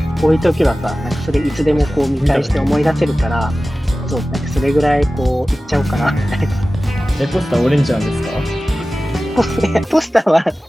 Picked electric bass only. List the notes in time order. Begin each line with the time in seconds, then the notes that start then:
Already playing: E1
0.42 E1
0.65 E1
1.34 A1
1.81 E1
2.03 E1
2.50 G1
2.72 D2
3.19 E1
3.65 E1
3.88 E1
4.57 A1
5.03 E1
5.25 E1
5.72 G1
5.94 D2
6.17 G1
7.09 E1
7.32 B1
7.55 E2
7.77 D2
8.01 A1
8.12 E1
8.35 G1
8.46 G1
8.68 D2
8.92 G1
9.15 D2
9.38 E1
9.60 E2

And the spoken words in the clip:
置いとけばさ、なんかそれいつでもこう見返して思い出せるから、そう、なんかそれぐらいこう、いっちゃおうかな、みたいな。え、ポスターオレンジなんですか？ポスターは